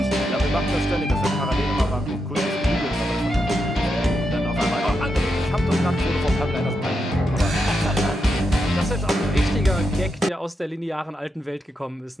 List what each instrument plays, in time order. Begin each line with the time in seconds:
Already playing: fingered electric bass C2, lead electric guitar D5
0.11 distorted electric guitar C3 G3 C4, snare, open hi-hat
0.40 fingered electric bass G1, distorted electric guitar G2 D3 G3, kick, snare
0.68 distorted electric guitar G2 D3 G3, lead electric guitar G5, open hi-hat
0.97 distorted electric guitar G2 D3
1.10 fingered electric bass G2, lead electric guitar A5, kick
1.24 distorted electric guitar G2 D3, lead electric guitar B5, snare, open hi-hat
1.51 fingered electric bass G1, distorted electric guitar G2 D3 G3, kick
1.78 fingered electric bass G1, distorted electric guitar G2 D3, kick, open hi-hat
2.08 distorted electric guitar G2 D3
2.35 distorted electric guitar G2 D3 G3, lead electric guitar D5, snare, open hi-hat
2.63 fingered electric bass A#1, distorted electric guitar A#2 D3 A#3, kick
2.76 lead electric guitar E5
2.90 fingered electric bass A#1, distorted electric guitar A#2 D3 A#3, open hi-hat
3.19 distorted electric guitar A#2 D3
3.30 fingered electric bass A#1, lead electric guitar F5, kick
3.47 distorted electric guitar A#2 D3, snare, open hi-hat
3.75 fingered electric bass A#1, distorted electric guitar A#2 D3 A#3, kick
3.86 lead electric guitar D5
4.03 fingered electric bass A#1, distorted electric guitar A#2 D3, kick, open hi-hat
4.31 distorted electric guitar A#2 D3
4.57 distorted electric guitar A#2 D3 A#3, lead electric guitar F5, snare, open hi-hat
4.84 fingered electric bass G1, distorted electric guitar A#2 D3, lead electric guitar A4
4.88 kick, snare
5.16 fingered electric bass F1, distorted electric guitar F2 C3 F3, kick, open hi-hat
5.44 distorted electric guitar F2 C3
5.58 fingered electric bass F2, kick
5.71 distorted electric guitar F2 C3, snare, open hi-hat
5.97 fingered electric bass F1, distorted electric guitar F2 C3 F3, kick
6.26 fingered electric bass F1, distorted electric guitar F2 C3, kick, snare
6.55 distorted electric guitar F2 C3, high tom
6.70 high tom
6.83 distorted electric guitar F2 C3 F3, mid tom
7.10 distorted electric guitar F2 C3, fingered electric bass F2, floor tom
7.27 floor tom
7.39 fingered electric bass G1, distorted electric guitar G2 D3, kick, crash
7.53 fingered electric bass G1, distorted electric guitar G2 D3
7.67 fingered electric bass A1, distorted electric guitar A2 E3, open hi-hat
7.81 fingered electric bass G1, distorted electric guitar G2 D3
7.97 snare, open hi-hat
8.23 fingered electric bass C2, distorted electric guitar C3 G3, kick, open hi-hat
8.38 fingered electric bass G1, distorted electric guitar G2 D3
8.52 fingered electric bass G1, distorted electric guitar G2 D3, kick, open hi-hat
8.66 fingered electric bass F2, distorted electric guitar F3 C4
8.80 fingered electric bass G1, distorted electric guitar G2 D3, open hi-hat
9.09 snare, open hi-hat
9.23 fingered electric bass G1, distorted electric guitar G2 D3
9.36 fingered electric bass G1, distorted electric guitar G2 D3, kick, open hi-hat
9.50 fingered electric bass G1, distorted electric guitar G2 D3
9.65 kick, open hi-hat
9.78 fingered electric bass G1, distorted electric guitar G2 D3
9.93 fingered electric bass G1, distorted electric guitar G2 D3, open hi-hat
10.22 snare, open hi-hat